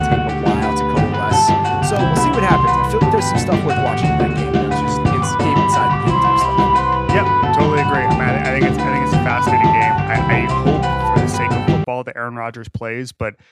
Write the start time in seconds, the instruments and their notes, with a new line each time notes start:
Already playing: fingered electric bass D2, nylon-string guitar D3 D4, clean electric guitar F#4, flute F#5
0.11 nylon-string guitar G4, ride, low conga, low agogo
0.29 fingered electric bass D2, clean electric guitar G4, nylon-string guitar G4, ride, maracas
0.37 maracas
0.46 fingered electric bass D2, nylon-string guitar G3, snare, ride, high conga, low agogo, maracas
0.54 low conga, maracas
0.62 nylon-string guitar G4, clean electric guitar B4, ride, low agogo, maracas
0.71 maracas
0.80 nylon-string guitar D4, ride
0.97 fingered electric bass G1, nylon-string guitar B3, clean electric guitar G4, flute G5, muted nylon-string guitar stroke, kick, ride, high conga, low conga, low agogo, maracas
1.05 maracas
1.13 nylon-string guitar B3, clean electric guitar B4, flute B5, ride
1.22 nylon-string guitar D4, low conga
1.30 fingered electric bass G1, nylon-string guitar G4, clean electric guitar A4, flute A5, ride, low conga, low agogo, maracas
1.40 low conga
1.48 fingered electric bass G1, nylon-string guitar G2, clean electric guitar G4, snare, ride, high conga
1.65 nylon-string guitar A2, clean electric guitar F#4, ride, low agogo, maracas
1.73 low conga
1.82 nylon-string guitar B2, clean electric guitar G4, flute G5, kick, ride, low conga, low agogo
1.91 maracas
1.99 fingered electric bass C2, nylon-string guitar C3 E3 G3 C4 E4, clean electric guitar E4, kick, ride, high conga, maracas
2.16 nylon-string guitar C4, flute B5, ride, low conga, low agogo
2.33 fingered electric bass C2, nylon-string guitar E4, clean electric guitar G4, flute C6, ride, maracas
2.43 maracas
2.49 fingered electric bass C2, nylon-string guitar C3, snare, ride, high conga, low agogo, maracas
2.59 low conga, maracas
2.67 nylon-string guitar B2, clean electric guitar B4, ride, low agogo, maracas
2.77 maracas
2.83 nylon-string guitar A2, flute B5, ride
3.01 fingered electric bass G1, nylon-string guitar G2 B3, clean electric guitar G4, flute A5, kick, ride, high conga, low conga, low agogo, maracas
3.18 nylon-string guitar D4, clean electric guitar B4, flute G5, ride, low conga, maracas
3.27 maracas
3.35 fingered electric bass G1, nylon-string guitar F#4, clean electric guitar A4, ride, low conga, low agogo, maracas
3.52 fingered electric bass G1, nylon-string guitar D3, clean electric guitar G4, flute F#5, snare, ride, high conga
3.61 maracas
3.68 nylon-string guitar B3, clean electric guitar F#4, ride, low conga, low agogo, maracas
3.77 nylon-string guitar D4, low conga, maracas
3.86 nylon-string guitar B3, clean electric guitar G4, ride, low conga, low agogo, maracas
3.96 maracas
4.03 fingered electric bass D2, nylon-string guitar D3 D4, clean electric guitar F#4, kick, ride, high conga, maracas
4.20 nylon-string guitar G4, ride, low conga, low agogo
4.29 low conga, maracas
4.37 fingered electric bass D2, clean electric guitar G4, nylon-string guitar G4, kick, ride, low conga, maracas
4.46 low conga
4.53 fingered electric bass D2, nylon-string guitar G3, snare, ride, high conga, low agogo, maracas
4.71 nylon-string guitar E4, clean electric guitar B4, ride, low conga, low agogo, maracas
4.80 nylon-string guitar G4, maracas
4.88 nylon-string guitar D4, ride, low conga
4.98 maracas
5.05 fingered electric bass G1, nylon-string guitar G2 B3, clean electric guitar G4, flute D6, kick, ride, high conga, low conga, low agogo, maracas
5.15 maracas
5.22 nylon-string guitar D4, clean electric guitar B4, flute B5, ride
5.31 low conga
5.39 fingered electric bass G1, nylon-string guitar F#4, clean electric guitar A4, flute B5, ride, low conga, low agogo, maracas
5.48 low conga
5.55 fingered electric bass G1, nylon-string guitar G2, clean electric guitar G4, snare, ride, high conga
5.73 nylon-string guitar A2, clean electric guitar F#4, ride, low agogo, maracas
5.81 low conga
5.90 nylon-string guitar B2, clean electric guitar G4, flute D6, kick, ride, low conga, low agogo
6.00 maracas
6.06 fingered electric bass C2, nylon-string guitar E3 G3, clean electric guitar E4, flute C6, muted nylon-string guitar stroke, kick, ride, high conga, maracas
6.10 nylon-string guitar C4 E4
6.24 nylon-string guitar C4, snare, ride, low agogo
6.41 fingered electric bass C2, nylon-string guitar E4, clean electric guitar G4, flute B5, ride, maracas
6.51 maracas
6.58 fingered electric bass C2, nylon-string guitar E3, snare, ride, high conga, low agogo, maracas
6.66 low conga
6.75 nylon-string guitar C4, clean electric guitar B4, flute C6, ride, low agogo, maracas
6.84 maracas
6.92 nylon-string guitar G3, flute B5, ride
7.09 fingered electric bass G1, nylon-string guitar G2 D3 B3 D4 F#4, clean electric guitar G4, kick, ride, high conga, low conga, low agogo, maracas
7.19 maracas
7.25 nylon-string guitar D4, clean electric guitar B4, ride
7.34 low conga
7.42 fingered electric bass G1, nylon-string guitar F#4, clean electric guitar A4, flute A5, ride, low conga, low agogo
7.51 low conga
7.59 fingered electric bass G1, nylon-string guitar D3, clean electric guitar G4, flute B5, snare, ride, high conga
7.77 nylon-string guitar D4, clean electric guitar F#4, ride, low agogo, maracas
7.85 low conga
7.93 nylon-string guitar B3, clean electric guitar G4, flute A5, kick, ride, low conga, low agogo
8.03 maracas
8.10 fingered electric bass D2, nylon-string guitar D3 D4, clean electric guitar G4, kick, ride, high conga, maracas
8.14 flute G5
8.27 nylon-string guitar G4, snare, ride, low conga, low agogo
8.44 fingered electric bass D2, nylon-string guitar E4, clean electric guitar G4, ride, maracas
8.53 nylon-string guitar G4, maracas
8.61 fingered electric bass D2, snare, ride, high conga, low agogo, maracas
8.69 low conga, maracas
8.78 nylon-string guitar E3, clean electric guitar B4, ride, low agogo, maracas
8.88 maracas
8.96 nylon-string guitar F#3, ride
9.12 fingered electric bass G1, nylon-string guitar G2 B3, clean electric guitar G4, flute G5, kick, ride, high conga, low conga, low agogo, maracas
9.29 nylon-string guitar D4, clean electric guitar B4, flute B5, ride
9.39 low conga
9.46 fingered electric bass G1, nylon-string guitar G4, clean electric guitar A4, flute A5, ride, low conga, low agogo, maracas
9.55 low conga
9.63 fingered electric bass G1, nylon-string guitar D3, clean electric guitar G4, snare, ride, high conga
9.80 nylon-string guitar D4, clean electric guitar F#4, ride, low agogo, maracas
9.89 low conga
9.98 clean electric guitar G4, flute G5, kick, ride, low conga, low agogo
10.07 maracas
10.15 fingered electric bass C2, nylon-string guitar C3 E3 G3 C4 E4, clean electric guitar E4, kick, ride, high conga, maracas
10.31 nylon-string guitar C4, flute B5, snare, ride, low conga, low agogo
10.49 fingered electric bass C2, nylon-string guitar E4, clean electric guitar G4, flute C6, ride, maracas
10.57 maracas
10.65 fingered electric bass C2, nylon-string guitar E3, flute G5, snare, ride, high conga, low agogo, maracas
10.74 low conga, maracas
10.83 nylon-string guitar C4, clean electric guitar B4, ride, low agogo, maracas
10.92 flute B5, maracas
11.00 nylon-string guitar G3, flute A5, ride
11.16 fingered electric bass G1, nylon-string guitar G2 B3, clean electric guitar G4, flute G5, kick, ride, high conga, low conga, low agogo, maracas
11.26 low conga
11.33 nylon-string guitar D4, clean electric guitar B4, ride
11.50 fingered electric bass G1, nylon-string guitar G4, clean electric guitar A4, ride, low conga, low agogo, maracas
11.67 fingered electric bass G1, nylon-string guitar D3, clean electric guitar G4, snare, ride, high conga, maracas
11.77 low conga